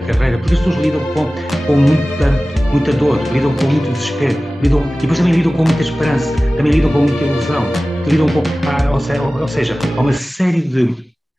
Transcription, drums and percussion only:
0, 0, Header, 1, 2, 480
1, 0, Start_track
1, 0, Key_signature, -2, "major"
1, 0, Tempo, 692042
1, 336, Time_signature, 6, 3, 24, 8
1, 7064, End_track
2, 0, Start_track
2, 0, Title_t, "Drums"
2, 91, Note_on_c, 9, 42, 53
2, 95, Note_on_c, 9, 36, 91
2, 160, Note_off_c, 9, 42, 0
2, 164, Note_off_c, 9, 36, 0
2, 332, Note_on_c, 9, 42, 75
2, 333, Note_on_c, 9, 36, 95
2, 401, Note_off_c, 9, 42, 0
2, 403, Note_off_c, 9, 36, 0
2, 580, Note_on_c, 9, 42, 48
2, 649, Note_off_c, 9, 42, 0
2, 811, Note_on_c, 9, 42, 51
2, 881, Note_off_c, 9, 42, 0
2, 1044, Note_on_c, 9, 39, 96
2, 1056, Note_on_c, 9, 42, 81
2, 1060, Note_on_c, 9, 38, 93
2, 1113, Note_off_c, 9, 39, 0
2, 1125, Note_off_c, 9, 42, 0
2, 1130, Note_off_c, 9, 38, 0
2, 1298, Note_on_c, 9, 42, 53
2, 1306, Note_on_c, 9, 38, 33
2, 1368, Note_off_c, 9, 42, 0
2, 1375, Note_off_c, 9, 38, 0
2, 1540, Note_on_c, 9, 42, 51
2, 1541, Note_on_c, 9, 36, 88
2, 1609, Note_off_c, 9, 42, 0
2, 1610, Note_off_c, 9, 36, 0
2, 1779, Note_on_c, 9, 36, 102
2, 1780, Note_on_c, 9, 42, 84
2, 1848, Note_off_c, 9, 36, 0
2, 1849, Note_off_c, 9, 42, 0
2, 2022, Note_on_c, 9, 42, 43
2, 2091, Note_off_c, 9, 42, 0
2, 2256, Note_on_c, 9, 42, 51
2, 2262, Note_on_c, 9, 38, 33
2, 2325, Note_off_c, 9, 42, 0
2, 2331, Note_off_c, 9, 38, 0
2, 2488, Note_on_c, 9, 39, 90
2, 2500, Note_on_c, 9, 42, 80
2, 2505, Note_on_c, 9, 38, 103
2, 2557, Note_off_c, 9, 39, 0
2, 2570, Note_off_c, 9, 42, 0
2, 2574, Note_off_c, 9, 38, 0
2, 2741, Note_on_c, 9, 42, 53
2, 2810, Note_off_c, 9, 42, 0
2, 2983, Note_on_c, 9, 42, 50
2, 3053, Note_off_c, 9, 42, 0
2, 3223, Note_on_c, 9, 36, 107
2, 3224, Note_on_c, 9, 42, 81
2, 3292, Note_off_c, 9, 36, 0
2, 3293, Note_off_c, 9, 42, 0
2, 3467, Note_on_c, 9, 42, 46
2, 3537, Note_off_c, 9, 42, 0
2, 3697, Note_on_c, 9, 42, 49
2, 3766, Note_off_c, 9, 42, 0
2, 3933, Note_on_c, 9, 39, 94
2, 3946, Note_on_c, 9, 42, 75
2, 3950, Note_on_c, 9, 38, 100
2, 4002, Note_off_c, 9, 39, 0
2, 4016, Note_off_c, 9, 42, 0
2, 4020, Note_off_c, 9, 38, 0
2, 4184, Note_on_c, 9, 42, 51
2, 4192, Note_on_c, 9, 38, 30
2, 4253, Note_off_c, 9, 42, 0
2, 4261, Note_off_c, 9, 38, 0
2, 4422, Note_on_c, 9, 42, 54
2, 4424, Note_on_c, 9, 36, 94
2, 4491, Note_off_c, 9, 42, 0
2, 4494, Note_off_c, 9, 36, 0
2, 4663, Note_on_c, 9, 36, 104
2, 4664, Note_on_c, 9, 42, 82
2, 4732, Note_off_c, 9, 36, 0
2, 4733, Note_off_c, 9, 42, 0
2, 4908, Note_on_c, 9, 42, 42
2, 4977, Note_off_c, 9, 42, 0
2, 5142, Note_on_c, 9, 42, 48
2, 5147, Note_on_c, 9, 38, 31
2, 5211, Note_off_c, 9, 42, 0
2, 5217, Note_off_c, 9, 38, 0
2, 5377, Note_on_c, 9, 39, 93
2, 5381, Note_on_c, 9, 42, 77
2, 5384, Note_on_c, 9, 38, 51
2, 5446, Note_off_c, 9, 39, 0
2, 5450, Note_off_c, 9, 42, 0
2, 5454, Note_off_c, 9, 38, 0
2, 5616, Note_on_c, 9, 42, 57
2, 5622, Note_on_c, 9, 38, 74
2, 5686, Note_off_c, 9, 42, 0
2, 5692, Note_off_c, 9, 38, 0
2, 5743, Note_on_c, 9, 38, 68
2, 5812, Note_off_c, 9, 38, 0
2, 5859, Note_on_c, 9, 42, 52
2, 5864, Note_on_c, 9, 38, 95
2, 5928, Note_off_c, 9, 42, 0
2, 5933, Note_off_c, 9, 38, 0
2, 5986, Note_on_c, 9, 38, 81
2, 6055, Note_off_c, 9, 38, 0
2, 6098, Note_on_c, 9, 42, 78
2, 6099, Note_on_c, 9, 36, 95
2, 6168, Note_off_c, 9, 36, 0
2, 6168, Note_off_c, 9, 42, 0
2, 6343, Note_on_c, 9, 42, 43
2, 6412, Note_off_c, 9, 42, 0
2, 6574, Note_on_c, 9, 42, 45
2, 6643, Note_off_c, 9, 42, 0
2, 6808, Note_on_c, 9, 39, 87
2, 6817, Note_on_c, 9, 42, 72
2, 6821, Note_on_c, 9, 38, 92
2, 6878, Note_off_c, 9, 39, 0
2, 6886, Note_off_c, 9, 42, 0
2, 6890, Note_off_c, 9, 38, 0
2, 7064, End_track
0, 0, End_of_file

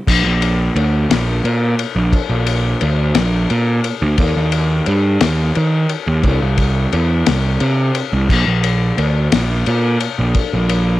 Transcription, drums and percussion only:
0, 0, Header, 1, 2, 480
1, 0, Start_track
1, 0, Tempo, 684932
1, 57, Time_signature, 6, 3, 24, 8
1, 7705, End_track
2, 0, Start_track
2, 0, Title_t, "Drums"
2, 52, Note_on_c, 9, 36, 105
2, 55, Note_on_c, 9, 49, 108
2, 122, Note_off_c, 9, 36, 0
2, 125, Note_off_c, 9, 49, 0
2, 294, Note_on_c, 9, 51, 70
2, 365, Note_off_c, 9, 51, 0
2, 534, Note_on_c, 9, 51, 74
2, 604, Note_off_c, 9, 51, 0
2, 776, Note_on_c, 9, 51, 98
2, 779, Note_on_c, 9, 38, 115
2, 846, Note_off_c, 9, 51, 0
2, 849, Note_off_c, 9, 38, 0
2, 1015, Note_on_c, 9, 51, 73
2, 1086, Note_off_c, 9, 51, 0
2, 1254, Note_on_c, 9, 51, 72
2, 1324, Note_off_c, 9, 51, 0
2, 1489, Note_on_c, 9, 36, 102
2, 1492, Note_on_c, 9, 51, 96
2, 1559, Note_off_c, 9, 36, 0
2, 1562, Note_off_c, 9, 51, 0
2, 1728, Note_on_c, 9, 51, 79
2, 1798, Note_off_c, 9, 51, 0
2, 1968, Note_on_c, 9, 51, 76
2, 2038, Note_off_c, 9, 51, 0
2, 2206, Note_on_c, 9, 51, 99
2, 2209, Note_on_c, 9, 38, 110
2, 2276, Note_off_c, 9, 51, 0
2, 2280, Note_off_c, 9, 38, 0
2, 2452, Note_on_c, 9, 51, 78
2, 2522, Note_off_c, 9, 51, 0
2, 2691, Note_on_c, 9, 51, 71
2, 2761, Note_off_c, 9, 51, 0
2, 2928, Note_on_c, 9, 51, 102
2, 2930, Note_on_c, 9, 36, 103
2, 2998, Note_off_c, 9, 51, 0
2, 3000, Note_off_c, 9, 36, 0
2, 3167, Note_on_c, 9, 51, 76
2, 3237, Note_off_c, 9, 51, 0
2, 3407, Note_on_c, 9, 51, 77
2, 3477, Note_off_c, 9, 51, 0
2, 3649, Note_on_c, 9, 51, 101
2, 3652, Note_on_c, 9, 38, 117
2, 3719, Note_off_c, 9, 51, 0
2, 3722, Note_off_c, 9, 38, 0
2, 3891, Note_on_c, 9, 51, 67
2, 3961, Note_off_c, 9, 51, 0
2, 4130, Note_on_c, 9, 51, 65
2, 4200, Note_off_c, 9, 51, 0
2, 4369, Note_on_c, 9, 51, 92
2, 4370, Note_on_c, 9, 36, 105
2, 4439, Note_off_c, 9, 51, 0
2, 4440, Note_off_c, 9, 36, 0
2, 4609, Note_on_c, 9, 51, 72
2, 4610, Note_on_c, 9, 36, 79
2, 4679, Note_off_c, 9, 51, 0
2, 4680, Note_off_c, 9, 36, 0
2, 4853, Note_on_c, 9, 51, 75
2, 4923, Note_off_c, 9, 51, 0
2, 5091, Note_on_c, 9, 51, 101
2, 5094, Note_on_c, 9, 38, 113
2, 5161, Note_off_c, 9, 51, 0
2, 5164, Note_off_c, 9, 38, 0
2, 5328, Note_on_c, 9, 51, 76
2, 5398, Note_off_c, 9, 51, 0
2, 5570, Note_on_c, 9, 51, 70
2, 5640, Note_off_c, 9, 51, 0
2, 5812, Note_on_c, 9, 36, 102
2, 5815, Note_on_c, 9, 49, 91
2, 5882, Note_off_c, 9, 36, 0
2, 5885, Note_off_c, 9, 49, 0
2, 6052, Note_on_c, 9, 51, 74
2, 6122, Note_off_c, 9, 51, 0
2, 6292, Note_on_c, 9, 51, 79
2, 6362, Note_off_c, 9, 51, 0
2, 6531, Note_on_c, 9, 51, 102
2, 6535, Note_on_c, 9, 38, 112
2, 6601, Note_off_c, 9, 51, 0
2, 6605, Note_off_c, 9, 38, 0
2, 6772, Note_on_c, 9, 51, 80
2, 6842, Note_off_c, 9, 51, 0
2, 7011, Note_on_c, 9, 51, 70
2, 7081, Note_off_c, 9, 51, 0
2, 7250, Note_on_c, 9, 51, 94
2, 7252, Note_on_c, 9, 36, 96
2, 7320, Note_off_c, 9, 51, 0
2, 7322, Note_off_c, 9, 36, 0
2, 7494, Note_on_c, 9, 51, 78
2, 7564, Note_off_c, 9, 51, 0
2, 7705, End_track
0, 0, End_of_file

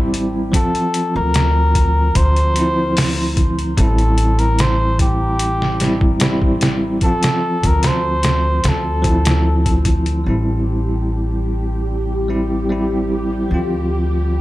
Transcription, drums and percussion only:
0, 0, Header, 1, 2, 480
1, 0, Start_track
1, 0, Tempo, 810811
1, 314, Time_signature, 4, 2, 24, 8
1, 8528, End_track
2, 0, Start_track
2, 0, Title_t, "Drums"
2, 82, Note_on_c, 9, 42, 63
2, 141, Note_off_c, 9, 42, 0
2, 316, Note_on_c, 9, 36, 97
2, 320, Note_on_c, 9, 42, 80
2, 375, Note_off_c, 9, 36, 0
2, 379, Note_off_c, 9, 42, 0
2, 443, Note_on_c, 9, 42, 45
2, 502, Note_off_c, 9, 42, 0
2, 557, Note_on_c, 9, 42, 67
2, 616, Note_off_c, 9, 42, 0
2, 794, Note_on_c, 9, 42, 73
2, 803, Note_on_c, 9, 38, 97
2, 854, Note_off_c, 9, 42, 0
2, 863, Note_off_c, 9, 38, 0
2, 1035, Note_on_c, 9, 36, 93
2, 1037, Note_on_c, 9, 42, 67
2, 1095, Note_off_c, 9, 36, 0
2, 1096, Note_off_c, 9, 42, 0
2, 1274, Note_on_c, 9, 42, 87
2, 1275, Note_on_c, 9, 36, 100
2, 1333, Note_off_c, 9, 42, 0
2, 1334, Note_off_c, 9, 36, 0
2, 1400, Note_on_c, 9, 42, 43
2, 1459, Note_off_c, 9, 42, 0
2, 1514, Note_on_c, 9, 42, 70
2, 1573, Note_off_c, 9, 42, 0
2, 1757, Note_on_c, 9, 46, 73
2, 1766, Note_on_c, 9, 38, 109
2, 1816, Note_off_c, 9, 46, 0
2, 1825, Note_off_c, 9, 38, 0
2, 1994, Note_on_c, 9, 42, 59
2, 1995, Note_on_c, 9, 36, 89
2, 2054, Note_off_c, 9, 36, 0
2, 2054, Note_off_c, 9, 42, 0
2, 2123, Note_on_c, 9, 42, 43
2, 2182, Note_off_c, 9, 42, 0
2, 2234, Note_on_c, 9, 36, 100
2, 2236, Note_on_c, 9, 42, 75
2, 2294, Note_off_c, 9, 36, 0
2, 2295, Note_off_c, 9, 42, 0
2, 2359, Note_on_c, 9, 42, 44
2, 2418, Note_off_c, 9, 42, 0
2, 2473, Note_on_c, 9, 42, 70
2, 2532, Note_off_c, 9, 42, 0
2, 2597, Note_on_c, 9, 42, 44
2, 2656, Note_off_c, 9, 42, 0
2, 2715, Note_on_c, 9, 42, 79
2, 2724, Note_on_c, 9, 38, 104
2, 2774, Note_off_c, 9, 42, 0
2, 2783, Note_off_c, 9, 38, 0
2, 2955, Note_on_c, 9, 36, 95
2, 2956, Note_on_c, 9, 42, 66
2, 3014, Note_off_c, 9, 36, 0
2, 3015, Note_off_c, 9, 42, 0
2, 3193, Note_on_c, 9, 42, 80
2, 3253, Note_off_c, 9, 42, 0
2, 3327, Note_on_c, 9, 38, 48
2, 3387, Note_off_c, 9, 38, 0
2, 3434, Note_on_c, 9, 42, 70
2, 3443, Note_on_c, 9, 38, 42
2, 3493, Note_off_c, 9, 42, 0
2, 3502, Note_off_c, 9, 38, 0
2, 3559, Note_on_c, 9, 36, 101
2, 3618, Note_off_c, 9, 36, 0
2, 3670, Note_on_c, 9, 42, 86
2, 3679, Note_on_c, 9, 38, 115
2, 3729, Note_off_c, 9, 42, 0
2, 3738, Note_off_c, 9, 38, 0
2, 3798, Note_on_c, 9, 36, 86
2, 3858, Note_off_c, 9, 36, 0
2, 3914, Note_on_c, 9, 42, 73
2, 3923, Note_on_c, 9, 38, 94
2, 3973, Note_off_c, 9, 42, 0
2, 3982, Note_off_c, 9, 38, 0
2, 4151, Note_on_c, 9, 42, 51
2, 4154, Note_on_c, 9, 36, 72
2, 4210, Note_off_c, 9, 42, 0
2, 4213, Note_off_c, 9, 36, 0
2, 4278, Note_on_c, 9, 42, 80
2, 4287, Note_on_c, 9, 38, 104
2, 4337, Note_off_c, 9, 42, 0
2, 4346, Note_off_c, 9, 38, 0
2, 4519, Note_on_c, 9, 36, 85
2, 4520, Note_on_c, 9, 42, 61
2, 4578, Note_off_c, 9, 36, 0
2, 4579, Note_off_c, 9, 42, 0
2, 4634, Note_on_c, 9, 42, 76
2, 4643, Note_on_c, 9, 38, 88
2, 4693, Note_off_c, 9, 42, 0
2, 4702, Note_off_c, 9, 38, 0
2, 4873, Note_on_c, 9, 42, 78
2, 4882, Note_on_c, 9, 38, 96
2, 4932, Note_off_c, 9, 42, 0
2, 4941, Note_off_c, 9, 38, 0
2, 5113, Note_on_c, 9, 42, 70
2, 5122, Note_on_c, 9, 38, 92
2, 5172, Note_off_c, 9, 42, 0
2, 5181, Note_off_c, 9, 38, 0
2, 5353, Note_on_c, 9, 36, 86
2, 5353, Note_on_c, 9, 42, 61
2, 5412, Note_off_c, 9, 36, 0
2, 5412, Note_off_c, 9, 42, 0
2, 5478, Note_on_c, 9, 42, 80
2, 5487, Note_on_c, 9, 38, 109
2, 5538, Note_off_c, 9, 42, 0
2, 5547, Note_off_c, 9, 38, 0
2, 5717, Note_on_c, 9, 36, 86
2, 5718, Note_on_c, 9, 42, 61
2, 5777, Note_off_c, 9, 36, 0
2, 5777, Note_off_c, 9, 42, 0
2, 5832, Note_on_c, 9, 36, 86
2, 5832, Note_on_c, 9, 42, 64
2, 5891, Note_off_c, 9, 36, 0
2, 5891, Note_off_c, 9, 42, 0
2, 5956, Note_on_c, 9, 42, 42
2, 6015, Note_off_c, 9, 42, 0
2, 8528, End_track
0, 0, End_of_file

